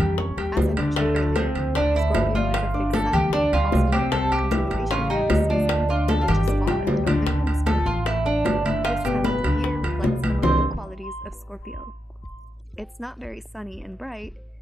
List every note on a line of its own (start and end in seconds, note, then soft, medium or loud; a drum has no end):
0.00 0.35 F2 loud
0.00 0.15 G3 medium
0.00 0.15 G4 medium
0.00 0.15 G5 medium
0.18 0.34 C#4 medium
0.18 0.34 C#5 medium
0.18 0.35 C#6 medium
0.18 high bongo medium
0.18 high conga soft
0.37 0.56 D#2 medium
0.37 0.70 G3 medium
0.37 0.70 G4 medium
0.37 0.70 G5 medium
0.37 high bongo soft
0.37 high conga soft
0.37 high timbale medium
0.57 1.49 D2 medium
0.57 high bongo soft
0.57 low bongo medium
0.57 high conga medium
0.57 low timbale medium
0.77 0.93 D3 medium
0.77 0.93 D4 medium
0.77 0.94 D5 medium
0.77 high timbale medium
0.96 1.29 D3 medium
0.96 1.33 A3 medium
0.96 1.29 D4 medium
0.96 1.37 A4 medium
0.96 1.29 D5 medium
0.96 high bongo medium
0.96 high conga soft
0.96 high timbale medium
1.16 high bongo soft
1.16 high conga soft
1.16 high timbale medium
1.35 1.68 F3 medium
1.35 1.73 C4 medium
1.35 1.68 F4 medium
1.35 1.77 C5 medium
1.35 1.68 F5 medium
1.35 high bongo medium
1.35 high conga loud
1.35 high timbale medium
1.35 low timbale medium
1.55 2.10 D2 medium
1.55 high bongo soft
1.55 high conga soft
1.55 high timbale medium
1.75 1.92 D3 medium
1.75 1.92 D4 medium
1.75 1.94 D4 medium
1.75 1.96 D5 medium
1.75 1.92 D5 medium
1.75 high bongo medium
1.75 high conga soft
1.75 high timbale medium
1.95 2.28 A3 medium
1.95 2.32 E4 medium
1.95 2.28 A4 medium
1.95 2.36 E5 medium
1.95 2.28 A5 medium
1.95 high bongo soft
1.95 high conga soft
2.14 3.07 G1 medium
2.14 high bongo soft
2.14 low bongo medium
2.14 high conga medium
2.14 high timbale loud
2.14 low timbale medium
2.35 2.67 F3 medium
2.35 2.67 F4 medium
2.35 2.90 F4 medium
2.35 2.96 F5 loud
2.35 2.67 F5 medium
2.35 high conga medium
2.54 high bongo medium
2.54 high timbale medium
2.74 3.06 D4 medium
2.74 3.06 D5 medium
2.74 3.06 D6 medium
2.74 high bongo soft
2.74 high conga soft
2.93 3.12 A4 medium
2.93 3.14 A5 medium
2.93 high bongo medium
2.93 high conga medium
2.93 high timbale medium
2.93 low timbale medium
3.13 3.50 D2 loud
3.13 3.29 G3 medium
3.13 3.30 G4 medium
3.13 3.32 G4 medium
3.13 3.30 G5 medium
3.13 3.32 G5 loud
3.13 high bongo soft
3.13 high conga soft
3.13 low conga medium
3.13 high timbale medium
3.33 3.49 D4 medium
3.33 3.51 D4 medium
3.33 3.49 D5 medium
3.33 3.53 D5 loud
3.33 3.49 D6 medium
3.33 high bongo medium
3.33 high conga soft
3.52 3.71 D2 medium
3.52 3.85 G3 medium
3.52 3.90 F4 medium
3.52 3.85 G4 medium
3.52 3.89 F5 loud
3.52 3.85 G5 medium
3.52 high bongo soft
3.52 high conga soft
3.52 high timbale medium
3.72 4.65 C2 medium
3.72 high bongo soft
3.72 low bongo medium
3.72 high conga medium
3.72 low timbale medium
3.92 4.08 C3 medium
3.92 4.08 C4 medium
3.92 4.11 G4 medium
3.92 4.09 C5 medium
3.92 4.13 G5 loud
3.92 high conga medium
3.92 high timbale loud
4.12 4.44 C3 medium
4.12 4.44 C4 medium
4.12 4.30 A4 medium
4.12 4.45 C5 medium
4.12 4.32 A5 loud
4.12 high bongo medium
4.12 high conga soft
4.12 high timbale medium
4.32 4.87 G4 medium
4.32 4.92 G5 loud
4.32 high bongo soft
4.32 high conga soft
4.32 high timbale medium
4.51 4.84 E3 medium
4.51 4.84 E4 medium
4.51 4.84 E5 medium
4.51 high bongo medium
4.51 high conga medium
4.51 high timbale medium
4.51 low timbale medium
4.71 5.26 A1 loud
4.71 high bongo soft
4.71 high conga soft
4.71 high timbale medium
4.90 5.07 C#3 medium
4.90 5.07 C#4 medium
4.90 5.09 F4 medium
4.90 5.07 C#5 medium
4.90 5.11 F5 loud
4.90 high bongo medium
4.90 high conga soft
4.90 high timbale medium
5.10 5.43 G3 medium
5.10 5.47 D#4 medium
5.10 5.43 G4 medium
5.10 5.51 D#5 medium
5.10 5.43 G5 medium
5.10 high bongo soft
5.10 high conga soft
5.30 6.22 D2 loud
5.30 high bongo soft
5.30 low bongo medium
5.30 high conga medium
5.30 high timbale loud
5.30 low timbale medium
5.50 5.82 F3 medium
5.50 5.86 D4 medium
5.50 5.82 F4 medium
5.50 5.91 D5 medium
5.50 5.82 F5 medium
5.50 high conga medium
5.69 high bongo medium
5.69 high timbale medium
5.89 6.22 D4 medium
5.89 6.08 F4 medium
5.89 6.22 D5 medium
5.89 6.08 F5 medium
5.89 6.22 D6 medium
5.89 high bongo soft
5.89 high conga soft
6.08 6.21 A4 medium
6.08 6.21 A5 medium
6.08 high bongo medium
6.08 high conga loud
6.08 high timbale medium
6.08 low timbale medium
6.21 6.28 F4 medium
6.21 6.28 F5 medium
6.28 6.65 G1 loud
6.28 6.44 G3 medium
6.28 7.03 G4 medium
6.28 6.45 G4 medium
6.28 6.45 G5 medium
6.28 7.04 G5 medium
6.28 high bongo medium
6.28 high conga soft
6.28 low conga medium
6.28 high timbale medium
6.48 6.64 D4 medium
6.48 6.65 D5 medium
6.48 6.65 D6 medium
6.48 high bongo medium
6.48 high conga soft
6.67 6.86 C2 medium
6.67 7.00 G3 medium
6.67 7.00 G4 medium
6.67 7.01 G5 medium
6.67 low bongo loud
6.67 high conga soft
6.67 high timbale medium
6.87 7.80 D2 medium
6.87 low bongo medium
6.87 high conga medium
6.87 low timbale medium
7.07 7.23 D3 medium
7.07 7.23 D4 medium
7.07 7.24 D5 medium
7.07 low bongo medium
7.07 high conga medium
7.07 high timbale loud
7.27 7.59 D3 medium
7.27 7.60 D4 medium
7.27 high bongo medium
7.27 high timbale medium
7.47 high bongo soft
7.47 high conga soft
7.47 high timbale medium
7.66 7.99 F3 medium
7.66 7.99 F4 medium
7.66 7.85 A4 medium
7.66 7.87 A5 medium
7.66 high bongo soft
7.66 high conga medium
7.66 high timbale medium
7.66 low timbale medium
7.86 8.41 A1 medium
7.86 8.05 F4 medium
7.86 8.07 F5 medium
7.86 high bongo soft
7.86 high conga soft
8.06 8.22 A3 medium
8.06 8.24 E4 medium
8.06 8.22 A4 medium
8.06 8.26 E5 medium
8.06 high bongo medium
8.06 high conga soft
8.06 high timbale medium
8.25 8.58 D4 medium
8.25 8.63 D4 medium
8.25 8.66 D5 medium
8.25 8.58 D5 medium
8.25 high bongo soft
8.25 high conga soft
8.45 9.38 G1 medium
8.45 high bongo soft
8.45 low bongo medium
8.45 high conga medium
8.45 high timbale medium
8.45 low timbale medium
8.65 8.98 D3 medium
8.65 8.98 D4 medium
8.65 8.84 E4 medium
8.65 8.84 E5 medium
8.65 high conga medium
8.65 high timbale medium
8.84 9.03 F4 medium
8.84 9.05 F5 medium
8.84 high bongo medium
8.84 high timbale medium
9.04 9.37 B2 medium
9.04 9.37 B3 medium
9.04 9.23 G4 medium
9.04 9.25 G5 medium
9.04 high bongo soft
9.04 high conga soft
9.04 high timbale medium
9.24 10.00 B4 medium
9.24 10.00 B5 medium
9.24 high bongo medium
9.24 high conga medium
9.24 high timbale medium
9.24 low timbale medium
9.44 9.81 D2 medium
9.44 9.76 D3 medium
9.44 9.77 D4 medium
9.44 high bongo soft
9.44 high conga soft
9.44 high timbale medium
9.64 high bongo medium
9.64 high conga soft
9.83 10.02 D2 medium
9.83 10.16 F3 medium
9.83 10.16 F4 medium
9.83 high bongo soft
9.83 high conga soft
9.83 high timbale medium
10.03 10.38 C2 medium
10.03 high bongo soft
10.03 low bongo medium
10.03 high conga medium
10.03 low timbale medium
10.23 10.39 E3 medium
10.23 10.39 E4 medium
10.23 high conga medium
10.23 high timbale medium
10.42 10.61 C2 medium
10.42 10.61 C3 medium
10.42 10.61 G3 medium
10.42 10.61 A#3 medium
10.42 10.61 C4 medium
10.42 10.61 D4 medium
10.42 10.62 E4 medium
10.42 10.62 C5 medium
10.42 10.62 C6 medium
10.42 low bongo loud
10.42 low conga medium
10.42 low timbale medium